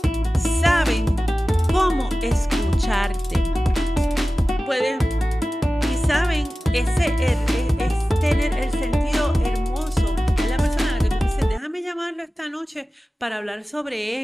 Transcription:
0.04 A1 E4, kick, closed hi-hat
0.14 closed hi-hat
0.24 F#4, closed hi-hat
0.35 A1, kick, closed hi-hat
0.45 E4, closed hi-hat
0.55 E2, closed hi-hat
0.66 A1 D4, kick, open hi-hat
0.86 E4, snare, clap, closed hi-hat
0.97 closed hi-hat
1.07 A1, kick, closed hi-hat
1.18 F#4, closed hi-hat
1.28 G4, closed hi-hat
1.38 closed hi-hat
1.49 E2 A4, kick, closed hi-hat
1.54 closed hi-hat
1.59 closed hi-hat
1.64 closed hi-hat
1.69 E1 E4, kick, closed hi-hat
1.80 closed hi-hat
1.90 F#4, closed hi-hat
2.00 closed hi-hat
2.11 E4, closed hi-hat
2.21 closed hi-hat
2.31 E1 D4, kick, closed hi-hat
2.51 E4, snare, clap, closed hi-hat
2.62 E2, closed hi-hat
2.73 E1, kick, closed hi-hat
2.83 F#4, closed hi-hat
2.93 closed hi-hat
3.04 closed hi-hat
3.14 closed hi-hat
3.19 closed hi-hat
3.24 closed hi-hat
3.30 closed hi-hat
3.35 E1 E4, kick, closed hi-hat
3.45 closed hi-hat
3.55 B1 F#4, closed hi-hat
3.66 E1, kick, closed hi-hat
3.76 E4, snare, clap, closed hi-hat
3.87 closed hi-hat
3.96 E1 D4, kick, closed hi-hat, open hi-hat
4.04 closed hi-hat
4.11 closed hi-hat
4.17 E4, snare, clap, closed hi-hat
4.28 closed hi-hat
4.38 E1, kick, closed hi-hat
4.49 F#4, closed hi-hat
4.59 G4
4.80 A4
5.00 A1 E4, kick, closed hi-hat
5.11 closed hi-hat
5.21 F#4, closed hi-hat
5.31 closed hi-hat
5.42 E4, closed hi-hat
5.52 closed hi-hat
5.62 A1 D4, kick, closed hi-hat
5.82 E4, snare, clap, closed hi-hat
5.93 closed hi-hat
6.04 A1, kick, closed hi-hat
6.14 F#4, closed hi-hat
6.25 closed hi-hat
6.35 closed hi-hat
6.45 closed hi-hat
6.50 closed hi-hat
6.56 closed hi-hat
6.61 closed hi-hat
6.66 A1 E4, kick, closed hi-hat
6.76 closed hi-hat
6.87 F#4, closed hi-hat
6.97 A1, kick, closed hi-hat
7.07 E4, closed hi-hat
7.18 E2, closed hi-hat
7.28 A1 D4, kick, open hi-hat
7.48 E4, snare, clap, closed hi-hat
7.59 closed hi-hat
7.69 A1, kick, closed hi-hat
7.80 F#4, closed hi-hat
7.90 G4, closed hi-hat
8.00 closed hi-hat
8.11 E2 A4, kick, closed hi-hat
8.16 closed hi-hat
8.21 closed hi-hat
8.26 closed hi-hat
8.31 E1 E4, kick, closed hi-hat
8.42 closed hi-hat
8.52 F#4, closed hi-hat
8.62 closed hi-hat
8.73 E4, closed hi-hat
8.83 closed hi-hat
8.93 E1 D4, kick, closed hi-hat
9.13 E4, snare, clap, closed hi-hat
9.24 E2, closed hi-hat
9.35 E1, kick, closed hi-hat
9.45 F#4, closed hi-hat
9.56 closed hi-hat
9.66 closed hi-hat
9.76 closed hi-hat
9.81 closed hi-hat
9.87 closed hi-hat
9.92 closed hi-hat
9.97 E1 E4, kick, closed hi-hat
10.07 closed hi-hat
10.17 B1 F#4, closed hi-hat
10.28 E1, kick, closed hi-hat
10.38 E4, snare, clap, closed hi-hat
10.49 closed hi-hat
10.58 E1 D4, kick, closed hi-hat, open hi-hat
10.66 closed hi-hat
10.73 closed hi-hat
10.79 E4, snare, clap, closed hi-hat
10.90 closed hi-hat
11.00 E1, kick, closed hi-hat
11.11 F#4, closed hi-hat
11.21 E1 G4, kick, closed hi-hat
11.31 closed hi-hat
11.42 E1 A4, kick, closed hi-hat

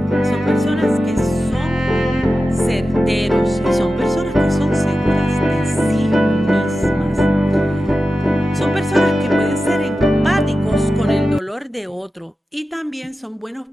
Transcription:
Already playing: G1 G2 G3 A3 B3 D4 A4
0.11 G3 B3 D4 B4
0.46 G3 A3 B3 D4 A4
0.81 G3 B3 D4 A4
1.17 F1 G3 C4 F4 A4
1.53 F1 C4
1.88 G3 C4 F4 A4
2.23 F1 G3 A3 C4 F4 A4
2.58 G3 A3 C4 F4 A4
2.94 G3 C4 F4 A4
3.29 G3 C4 F4 A4
3.64 G3 C4 F4 C5
4.00 G3 C4 F4 A4
4.35 G1 G2 G3 D4 E4 B4
4.70 G3 B3 D4 E4 B4
5.05 G1 G3 D4 E4 B4
5.41 G3 D4 E4 B4
5.76 G3 A3 D4 E4 B4
6.12 G3 D4 E4 B4
6.47 G3 D4 E4 B4
6.82 F1 G3 D4 E4 B4
7.17 G1 G2 G3 D4 E4 B4
7.53 G3 D4 E4 B4
7.88 G1 G3 B3 D4 E4 B4
8.24 G3 D4 E4 B4
8.59 G3 D4 E4 B4
8.94 G3 D4 E4 B4
9.30 G3 D4 E4 B4
9.65 G3 D4 E4 B4
10.01 G1 G2 A3 D4 G4 D5
10.36 A3 D4 G4 D5
10.58 G3
10.71 G1 A3 D4 G4 D5
11.06 A3 D4 G4 E5

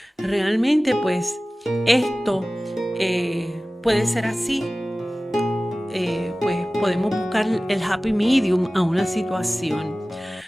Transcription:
0.19 F4
0.91 G#4
1.66 A#2 A#4
2.02 G#4
2.42 F3
2.77 A#4
3.17 F2
3.89 A#2 G#4
4.25 F4
4.61 F3 F4
4.99 C3
5.34 A#2 G#4
5.71 G#2
6.06 F#2 A#4
6.41 G#4
6.74 G#4
6.78 F#3
7.11 F#4
7.52 C#3
8.22 F#2 F4
8.63 C#4
8.98 F#3 F#4
9.35 A#2
9.70 G#2 G#4
10.10 F#2

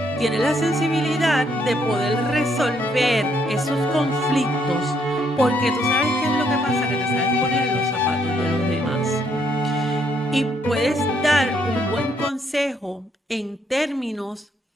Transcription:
Already playing: G2 B3 D5 E5
0.16 D3 A3 F#4 D5
0.38 D4 A4 E5
0.60 A3 F#4 F#5
0.72 G5
0.83 D4 A4
0.94 F#5
1.04 A3 F#4 E5
1.16 F#5
1.26 D4 A4
1.38 G5
1.47 B2 B3 F#4 F#5
1.60 A5
1.69 D4 B4
1.82 G5
1.91 B3 F#4 F#5
2.13 D4 B4
2.35 B3 F#4 D5
2.57 D4 B4 F#5
2.79 C#3 C#4 A4 E5
3.00 E4 C#5 F#5
3.23 C#4 A4 G5
3.34 A5
3.45 E4 C#5
3.56 F#5
3.66 C#4 A4 E5
3.79 F#5
3.88 E4 C#5
4.00 G5
4.09 D3 F#4 A4 F#5
4.22 A5
4.31 D4 F#4
4.43 G5
4.53 F#4 A4 F#5
4.74 D4 F#4
4.96 F#4 A4
5.17 D4 F#4
5.38 A2 C4 F#4 A5
5.50 B5
5.60 A2 C4 F#4
5.71 C6
5.81 A2 C4 F#4 D6
6.02 A2 C4 F#4 C6
6.23 A2 C4 F#4 B5
6.45 A2 C4 F#4 A5
6.67 B2 B3 G4 G5
6.88 B2 B3 G4
7.10 B2 B3 G4
7.31 B2 B3 G4
7.52 B2 B3 G4
7.74 B2 B3 G4
7.95 G2 B3 G4 A5
8.07 G5
8.28 F#5
8.38 E5
8.61 D5
8.83 C3 A3 A4 C5
8.95 D5
9.06 E5
9.28 D3 A3 A4 F#5
10.64 G2 B3 B4
10.76 D4 D5
10.87 G2 G3
10.98 G2 B3 A4 A5
11.08 G2 B3 G4 G5
11.31 G2 B3
11.42 G2 B3
11.53 G2 G3 F#4 F#5
11.64 G2 B3
11.74 G2 B3 E4 E5
11.86 G2 G3
11.97 B2 G3 D4 D5
12.18 B2 D3 E4 E5

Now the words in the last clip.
tiene la sensibilidad de poder resolver esos conflictos, porque tú sabes qué es lo que pasa, que te sabes poner en los zapatos de los demás. Y puedes dar un buen consejo en términos